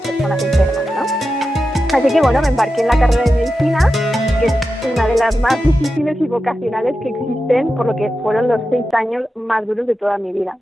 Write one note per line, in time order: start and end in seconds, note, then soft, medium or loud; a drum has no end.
0.00 5.98 F#4 medium
0.04 0.18 E4 loud
0.04 shaker soft
0.19 0.25 D#5 loud
0.19 darbuka dum medium
0.24 0.89 C#5 loud
0.39 0.52 C#4 medium
0.39 shaker medium
0.53 0.66 C#2 medium
0.53 1.20 G#3 medium
0.53 kick loud
0.53 shaker soft
0.74 shaker soft
0.87 1.21 A5 loud
0.87 darbuka ka soft
0.87 darbuka tek medium
1.08 shaker medium
1.21 1.54 C#4 medium
1.21 1.26 A5 medium
1.21 shaker medium
1.25 1.88 G#5 loud
1.41 darbuka ka medium
1.41 darbuka tek medium
1.41 low woodblock medium
1.41 shaker soft
1.55 1.74 D#4 medium
1.55 kick medium
1.75 2.07 E4 medium
1.75 kick medium
1.75 low woodblock medium
1.75 shaker medium
1.89 2.31 E5 loud
1.89 finger snap medium
1.89 shaker soft
2.09 2.23 G#4 medium
2.09 shaker soft
2.23 2.42 E4 medium
2.23 kick medium
2.23 darbuka tek medium
2.23 darbuka dum medium
2.34 2.40 D#5 medium
2.43 2.52 G#1 loud
2.43 darbuka tek medium
2.43 shaker medium
2.57 2.63 F#5 medium
2.57 shaker medium
2.62 3.21 E5 loud
2.78 shaker soft
2.92 3.15 G#1 medium
2.92 3.11 D#4 medium
2.92 darbuka tek medium
3.12 3.26 C#4 medium
3.12 shaker medium
3.25 3.38 A1 loud
3.25 3.36 D#5 loud
3.25 kick loud
3.25 shaker medium
3.36 5.26 E5 loud
3.46 shaker soft
3.59 darbuka ka soft
3.59 darbuka tek medium
3.59 darbuka dum medium
3.80 3.89 C#2 medium
3.80 darbuka dum medium
3.80 shaker medium
3.94 4.13 G#3 loud
3.94 shaker medium
4.13 4.27 A3 loud
4.13 darbuka ka medium
4.13 darbuka tek medium
4.13 low woodblock medium
4.13 shaker soft
4.28 4.41 A1 medium
4.28 4.47 C#4 loud
4.28 kick medium
4.48 kick medium
4.48 low woodblock medium
4.48 shaker medium
4.62 finger snap medium
4.62 kick medium
4.62 shaker medium
4.82 4.96 E4 medium
4.82 darbuka tek medium
4.82 shaker soft
4.96 5.15 G#4 medium
4.96 kick medium
4.96 darbuka ka soft
5.17 shaker medium
5.30 5.43 E1 medium
5.30 shaker medium
5.50 5.64 E4 loud
5.50 shaker soft
5.64 5.77 A1 loud
5.64 darbuka dum medium
5.84 5.98 C#4 medium
5.84 shaker medium
5.98 6.65 F#3 medium
5.98 8.91 F#4 medium
6.32 darbuka ka soft
6.32 darbuka tek medium
6.46 8.91 C5 medium
6.53 shaker medium
6.62 8.91 D#3 medium
6.67 6.99 G#3 medium
6.67 7.37 G#5 medium
6.86 darbuka ka medium
6.86 darbuka tek medium
6.86 low woodblock medium
6.86 shaker soft
6.97 7.20 A3 medium
6.97 8.91 G#4 medium
7.20 7.52 C4 medium
7.20 low woodblock soft
7.20 shaker medium
7.35 7.50 F5 medium
7.35 shaker soft
7.50 8.71 F#5 medium
7.54 7.68 D#4 medium
7.69 7.88 C4 medium
7.69 darbuka tek medium
7.69 darbuka dum medium
7.88 darbuka tek medium
7.88 shaker medium
8.04 shaker soft
8.24 shaker soft
8.37 8.56 A3 medium
8.37 darbuka tek medium
8.57 8.71 G#3 medium
8.57 shaker medium
8.71 8.91 F#3 medium
8.71 8.91 E5 medium
8.71 shaker soft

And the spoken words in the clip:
personas enfermas, ¿no? Así que bueno, me embarqué en la carrera de medicina que es una de las más difíciles y vocacionales que existen, por lo que fueron los seis años más duros de toda mi vida.